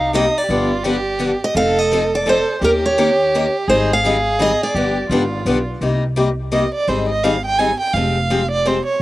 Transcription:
Already playing: C2 D#4 F5
0.13 C3 G3 A#3 D#4 G4 D#5
0.38 D5
0.44 G4
0.49 G1 D3 F3 B3 D4 F4 G4
0.84 D3 F3 B3 D4 G4
1.19 D3 F3 B3 D4 G4
1.44 D#5
1.54 F1 F3 C4 D#4 A4 F5
1.79 D#5
1.92 F3 C4 D#4 A4
2.15 D5
2.26 F3 C4 D#4 A4 C5
2.61 D#2 D#3 A#3 C#4 G4 A#4
2.86 C#5
2.98 D#3 A#3 C#4 G4 A#4
3.35 D#3 A#3 C#4 G4 A#4
3.68 G#1 D#3 G3 C4 D#4 G#4 C5
3.93 F5
4.04 D#3 G3 C4 D#4 G#4
4.39 D#3 G3 C4 D#4 G#4 D#5
4.63 D5
4.75 G1 D3 F3 B3 D4 G4
5.09 G#1 D3 F3 B3 D4 F4 G4
5.45 B1 D3 F3 B3 D4 G4
5.81 C2 C3 G3 A#3 D#4 G4
6.16 C3 G3 A#3 D#4 G4
6.52 C3 G3 A#3 D#4 G4 D#5
6.74 D5
6.87 G#1 D#3 G3 C4 D#4 G#4 C5
7.09 D#5
7.23 D#3 G3 C4 D#4 G#4 F5
7.46 G5
7.58 D#3 G3 C4 D#4 G#4 G#5
7.80 G5
7.93 F1 F3 G#3 C4 G4 F5
8.30 F3 G#3 C4 G4
8.51 D5
8.66 F3 G#3 C4 G4 C5
8.86 C#5

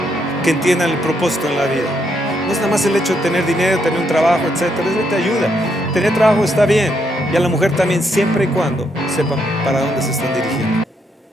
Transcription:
Already playing: F#2 A3 F#4
0.00 C#3 F#3
0.19 F#2 C#3 F#3
0.39 F#2 C#3 F#3
0.61 F#2 C#3 F#3
0.82 F#2 C#3 F#3
1.02 F#2 C#3 F#3
1.23 F#2 C#3 F#3
1.45 F#2 C#3 F#3 C#5
1.57 E5
1.66 F#2 C#3 F#3
1.74 B4
1.86 F#2 C#3 F#3 E5
2.04 C#3 G#3 C#4 F#5
2.15 C#5
2.28 F#2 C#3 F#3 F#5
2.42 A5
2.49 F#2 C#3 F#3
2.56 E5
2.69 F#2 C#3 F#3 A5
2.85 B5
2.91 F#2 C#3 F#3
3.00 F#5
3.11 F#2 C#3 F#3 B5
3.27 F#5
3.33 F#2 C#3 F#3
3.54 F#2 C#3 F#3
3.75 F#2 C#3 F#3
3.94 F#2 C#3 F#3
4.15 F#2 C#3 F#3
4.36 F#2 C#3 F#3
4.56 F#2 C#3 F#3
4.78 F#2 C#3 F#3 A5
4.98 F#2 C#3 F#3
5.18 B2 F#3 B3 F#5
5.41 A2 E3 A3 E5
5.62 F#2 C#3 F#3 A5
5.82 F#2 C#3
5.88 B5
5.93 F#2 C#3
6.03 A2 E3 A3
6.08 A5
6.28 F#5
6.36 F#2 C#3
6.45 F#2 C#3 E5
6.55 F#2 C#3
6.67 F#2 C#3 F#5
6.87 C3 G3 C4 E5
7.11 F#5
7.17 F#2 C#3
7.27 F#2 C#3
7.38 F#2 C#3
7.49 F#2 C#3
7.61 F#2 C#3
7.71 E2 B2 E3
7.92 muted distorted electric guitar stroke
8.12 A2 E3 A3
8.33 F#2 C#3
8.43 F#2 C#3
8.55 F#2 C#3
8.66 F#2 C#3
8.96 F#2 C#3 F#3 A5
9.16 F#2 C#3
9.21 B5
9.26 F#2 C#3
9.36 A2 E3 A3 A5
9.61 F#5
9.67 F#2 C#3
9.79 F#2 C#3 E5
9.89 F#2 C#3
9.99 F#2 C#3 F#5
10.18 C3 G3 C4 E5
10.43 F#5
10.51 F#2 C#3
10.60 A2 E3 A3
10.80 B2

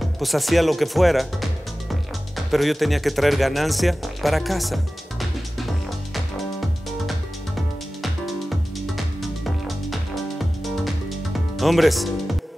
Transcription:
Already playing: G1
0.01 kick, shaker
0.15 closed hi-hat
0.25 open hi-hat, shaker
0.38 closed hi-hat, shaker
0.49 kick, clap, shaker
0.62 F4, closed hi-hat
0.72 F4, open hi-hat, shaker
0.86 closed hi-hat, shaker
0.96 G1, kick, shaker
1.09 open hi-hat, shaker
1.19 open hi-hat, shaker
1.33 G1 G4, closed hi-hat, shaker
1.43 G4, kick, clap, shaker
1.56 closed hi-hat
1.67 A1, open hi-hat, shaker
1.80 G4, closed hi-hat, shaker
1.90 G1 G4, kick, shaker
2.04 closed hi-hat
2.14 G1, open hi-hat, shaker
2.27 closed hi-hat, shaker
2.38 G1, kick, clap, shaker
2.51 closed hi-hat
2.61 open hi-hat, shaker
2.75 closed hi-hat, shaker
2.85 G1, kick, open hi-hat, shaker
2.98 closed hi-hat, shaker
3.08 open hi-hat, shaker
3.22 G1, closed hi-hat, shaker
3.32 G1, kick, clap, shaker
3.45 G4, closed hi-hat
3.56 open hi-hat, shaker
3.69 G1, closed hi-hat, shaker
3.79 kick, shaker
3.93 closed hi-hat
4.03 G1, open hi-hat, shaker
4.16 closed hi-hat, shaker
4.27 A#1, kick, clap, shaker
4.40 F4, closed hi-hat
4.50 F4, open hi-hat, shaker
4.63 G1, closed hi-hat, shaker
4.74 kick, shaker
4.87 G4, open hi-hat, shaker
4.97 open hi-hat, shaker
5.11 A#1, closed hi-hat, shaker
5.21 kick, snare, clap, shaker
5.34 snare, closed hi-hat, shaker
5.45 open hi-hat, shaker
5.58 A#1, snare, closed hi-hat, shaker
5.68 G1 D3 G3 D4 G4, kick, crash, ride, shaker
5.82 closed hi-hat
5.92 G1, open hi-hat, ride, shaker
6.05 closed hi-hat, shaker
6.15 G1, kick, clap, ride, shaker
6.29 G3 D4 G4, closed hi-hat
6.39 G3 D4 G4, open hi-hat, ride, shaker
6.52 closed hi-hat, shaker
6.63 G1, kick, open hi-hat, ride, shaker
6.76 closed hi-hat, shaker
6.86 G3 D4 A#4, open hi-hat, ride, shaker
7.00 G1, closed hi-hat, shaker
7.10 G1, kick, clap, ride, shaker
7.23 G4, closed hi-hat
7.34 open hi-hat, ride, shaker
7.47 G1, closed hi-hat, shaker
7.57 G3 D4 A4, kick, ride, shaker
7.71 closed hi-hat
7.81 open hi-hat, ride, shaker
7.94 closed hi-hat, shaker
8.04 kick, clap, ride, shaker
8.18 G3 D4 F4 G4, closed hi-hat
8.28 G3 D4 F4 G4, open hi-hat, ride, shaker
8.42 closed hi-hat, shaker
8.52 G1, kick, ride, shaker
8.65 open hi-hat, shaker
8.75 open hi-hat, ride, shaker
8.89 G1 G4, closed hi-hat, shaker
8.99 G4, kick, clap, ride, shaker
9.12 closed hi-hat
9.23 A1, open hi-hat, ride, shaker
9.36 G4, closed hi-hat, shaker
9.46 G1 G3 D4 G4, kick, ride, shaker
9.60 closed hi-hat
9.70 G1, open hi-hat, ride, shaker
9.83 closed hi-hat, shaker
9.93 G1, kick, clap, ride, shaker
10.07 G3 D4 G4, closed hi-hat
10.17 G3 D4 G4, open hi-hat, ride, shaker
10.30 closed hi-hat, shaker
10.41 G1, kick, open hi-hat, ride, shaker
10.54 closed hi-hat, shaker
10.64 G3 D4 A#4, open hi-hat, ride, shaker
10.78 G1, closed hi-hat, shaker
10.88 G1, kick, clap, ride, shaker
11.01 G4, closed hi-hat
11.12 open hi-hat, ride, shaker
11.25 G1, closed hi-hat, shaker
11.35 G3 D4 A4, kick, ride, shaker
11.49 closed hi-hat
11.59 G1, open hi-hat, ride, shaker
11.72 closed hi-hat, shaker
11.82 kick, clap, ride, shaker
11.96 G1 G3 D4 F4 G4, closed hi-hat
12.06 G3 D4 F4 G4, open hi-hat, ride, shaker
12.19 closed hi-hat, shaker
12.30 kick, ride, shaker

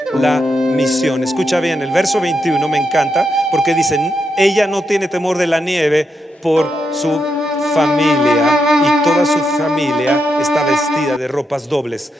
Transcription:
0.05 C5
0.10 C3 A4
0.19 C5
1.25 A5
1.35 G5
6.56 C4 D4 D5
6.63 C5
6.72 E5
6.77 D5
7.19 C#4
7.58 D4
10.06 D4 E5
10.11 D5

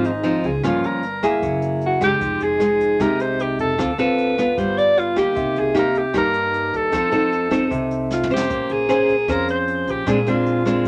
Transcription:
Already playing: G#1 G#2
0.04 D#4, closed hi-hat
0.23 F3 C4 D#4, closed hi-hat
0.44 C#2 G#4, kick, closed hi-hat
0.63 G1 G2 F3 A#3 C#4 F4, kick, cross-stick, closed hi-hat
0.83 G1 A#4, closed hi-hat
1.03 closed hi-hat
1.23 A#3 E4 G#4, kick, cross-stick, closed hi-hat
1.42 F#1 F#3, kick, closed hi-hat
1.62 closed hi-hat
1.81 closed hi-hat
1.86 F#4
2.01 F#1 G#3 D#4 G4, kick, cross-stick, closed hi-hat
2.20 F1 F3, kick, closed hi-hat
2.40 F1 G#4, closed hi-hat
2.60 G#3 D#4, cross-stick, closed hi-hat
2.80 kick, closed hi-hat
3.00 C2 C3 G#3 D#4 G4 A#4, kick, cross-stick, closed hi-hat
3.20 C5, closed hi-hat
3.39 G4, closed hi-hat
3.59 F1 A4, kick, closed hi-hat
3.78 D2 D3 C4 F4 A4, kick, cross-stick, closed hi-hat
3.98 D2 C4 F4 A4 B4, closed hi-hat
4.18 closed hi-hat
4.38 B3 F4, kick, cross-stick, closed hi-hat
4.58 G1 G3 C5, kick, closed hi-hat
4.78 D5, closed hi-hat
4.97 F4, closed hi-hat
5.16 G1 A#3 D#4 G4, kick, cross-stick, closed hi-hat
5.35 C2 C3, kick, closed hi-hat
5.56 C2 G#4, closed hi-hat
5.75 A#3 D#4 G4, cross-stick, closed hi-hat
5.79 A#4
5.95 G4, kick, closed hi-hat
6.13 G2 A#3 D#4 G4, kick, cross-stick, closed hi-hat
6.18 A#4
6.34 closed hi-hat
6.54 closed hi-hat
6.73 D#2 A4, kick, closed hi-hat
6.92 F2 F3 C4 D#4 A4, kick, cross-stick, closed hi-hat
7.11 F2 C4 D#4 A4, closed hi-hat
7.32 closed hi-hat
7.51 C4 D#4 A4, kick, cross-stick, closed hi-hat
7.70 C2 C3, kick, closed hi-hat
7.91 closed hi-hat
8.10 F4, snare
8.23 mid tom
8.30 F2 C#4 G4 C5
8.36 snare
8.50 A#1 A#3, kick, closed hi-hat
8.69 A#1 G#4, closed hi-hat
8.89 C#4 G#4 C5, cross-stick, closed hi-hat
9.09 kick, closed hi-hat
9.28 F2 F3 C#4 G#4 A#4 C5, kick, cross-stick, closed hi-hat
9.48 C5, closed hi-hat
9.68 closed hi-hat
9.87 A#1 G4, kick, closed hi-hat
10.06 A#1 A#2 G#3 C4 D4 G#4, kick, cross-stick, closed hi-hat
10.26 A#1 G#3 C4 D4 F4, closed hi-hat
10.46 closed hi-hat
10.65 G#3 C4 D4, kick, cross-stick, closed hi-hat

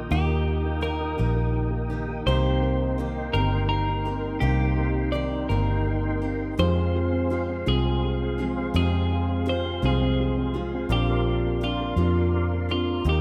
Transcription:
Already playing: D#3 A#3 D#4 F4 G4 A#4 G5 D#6
0.09 D#2 A#2 D#3 A#3 D#4 G4
0.27 A#3
0.45 D#4
0.64 A#3
0.81 D#3 A#3 D#4 G4 A#4
1.00 A#3
1.17 A#1 D#3 A#3 D#4 G4
1.35 A#3
1.53 D#4
1.71 A#3
1.90 D#3 A#3 D#4 G4
2.08 A#3
2.26 C2 C3 D#3 A#3 C4 G4 C5 C6
2.44 G3
2.62 A#3
2.81 D#4
2.98 D#3 A#3 C4 G4
3.17 D#4
3.33 G1 C3 D#3 G3 A#3 C4 G4 A#4
3.53 D#4
3.69 A#3 A#4
3.89 D#4
4.05 A#3 C4 G4
4.24 D#4
4.40 C2 G2 C3 D#3 A#3 C4 G4
4.60 G3
4.79 A#3
4.95 D#4
5.12 D#3 A#3 C4 G4 D5
5.32 D#4
5.49 G1 C3 D#3 G3 A#3 C4 G4 A#4
5.69 D#4
5.87 A#3
6.05 D#4
6.22 A#3 C4 G4
6.41 D#4
6.58 F2 C3 F3 G#3 C4 F4 G#4 C5 F5
6.78 C4
6.95 F4
7.12 C4
7.30 F3 G#3 C4 F4
7.49 C4
7.66 C2 F2 C3 F3 G#3 C4 F4 G#4
7.85 C4
8.03 F4
8.22 C4
8.38 F3 G#3 C4 F4
8.57 C4
8.74 F2 C3 F3 G#3 C4 F4 G#4
8.93 C4
9.12 F4
9.28 C4
9.46 F3 G#3 C4 F4 C5
9.65 C4
9.82 C2 F2 C3 F3 G#3 C4 F4 G#4
10.02 C4
10.20 F4
10.37 C4
10.54 F3 G#3 C4 F4
10.74 C4
10.89 A#1 A#2 F3 A#3 C4 D4 F4 G4 A#4 D5
11.09 A#3
11.28 A#3
11.46 A#3
11.61 F3 A#3 C4 D4 F4
11.81 A#3
11.96 F2 A#2 F3 C4 D4 F4
12.17 A#3
12.35 A#3
12.54 A#3
12.69 A#3 C4 D4 F4
12.90 A#3
13.04 D#2 D#3 A#3 D#4 G4 A#4 D#5 G5 D#6
13.09 G4

